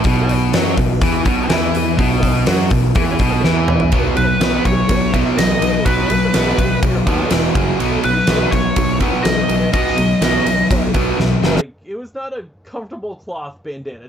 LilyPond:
<<
  \new Staff \with { instrumentName = "Lead electric guitar" } { \time 4/4 \key b \major \tempo 4 = 124 r1 | r1 | r8 b'4 cis''4 r8 dis''4 | b'2 r2 |
r8 b'4 cis''4 r8 dis''4 | dis''2 r2 | }
  \new Staff \with { instrumentName = "Distorted electric guitar" } { \clef bass \time 4/4 \key b \major b,4 fis8 b,8 e8 b,8 e4 | b,4 fis8 b,8 e8 b,8 e4 | <b, fis b>8 <b, fis>8 <b, fis b>8 <b, fis>8 <b, fis>8 <b, fis b>8 <b, fis>8 <b, fis>8 | <b, fis b>8 <b, fis>8 <b, fis b>8 <b, fis>8 <b, fis>8 <b, fis b>8 <e, b, e>8 <fis, cis fis>8 |
<b, fis b>8 <b, fis>8 <b, fis b>8 <b, fis>8 <b, fis>8 <b, fis b>8 <b, fis>8 <b, fis>8 | <b, fis b>8 <b, fis>8 <b, fis b>8 <b, fis>8 <b, fis>8 <b, fis b>8 <b, fis>8 <fis, cis fis>8 | }
  \new Staff \with { instrumentName = "Overdriven electric guitar" } { \clef bass \time 4/4 \key b \major b,4 fis8 b,8 e8 b,8 e4 | b,4 fis8 b,8 e8 b,8 e4 | <b, fis b>8 <b, fis>8 <b, fis b>8 <b, fis>8 <b, fis>8 <b, fis b>8 <b, fis>8 <b, fis>8 | <b, fis b>8 <b, fis>8 <b, fis b>8 <b, fis>8 <b, fis>8 <b, fis b>8 <e, b, e>8 <fis, cis fis>8 |
<b, fis b>8 <b, fis>8 <b, fis b>8 <b, fis>8 <b, fis>8 <b, fis b>8 <b, fis>8 <b, fis>8 | <b, fis b>8 <b, fis>8 <b, fis b>8 <b, fis>8 <b, fis>8 <b, fis b>8 <b, fis>8 <fis, cis fis>8 | }
  \new Staff \with { instrumentName = "Picked electric bass" } { \clef bass \time 4/4 \key b \major b,,4 fis,8 b,,8 e,8 b,,8 e,4 | b,,4 fis,8 b,,8 e,8 b,,8 e,4 | b,,8 b,,8 b,,8 b,,8 b,,4 b,,8 b,,8 | b,,8 b,,8 b,,8 b,,8 b,,8 dis,8 e,,8 fis,,8 |
b,,8 b,,8 b,,8 b,,8 b,,4 b,,8 b,,8 | b,,8 b,,8 b,,8 b,,8 b,,8 b,,8 b,,8 fis,,8 | }
  \new DrumStaff \with { instrumentName = "Drums" } \drummode { \time 4/4 <hho bd>8 hho8 <hho sn>8 <hho bd>8 <hho bd>8 <hho bd>8 <hho sn>8 hho8 | <hho bd>8 <hho bd>8 <hho sn>8 <hho bd>8 <hho bd>8 <hho bd>8 sn8 toml16 tomfh16 | <bd cymr>8 cymr8 <cymr sn>8 <bd cymr>8 <bd cymr>8 <bd cymr>8 <cymr sn>8 cymr8 | <bd cymr>8 cymr8 <cymr sn>8 <bd cymr>8 <bd cymr>8 <bd cymr>8 <cymr sn>8 <bd cymr>8 |
cymr8 cymr8 <cymr sn>8 <bd cymr>8 <bd cymr>8 <bd cymr>8 <cymr sn>8 cymr8 | <bd cymr>8 cymr8 <cymr sn>8 cymr8 <bd cymr>8 <bd cymr>8 sn8 sn16 sn16 | }
>>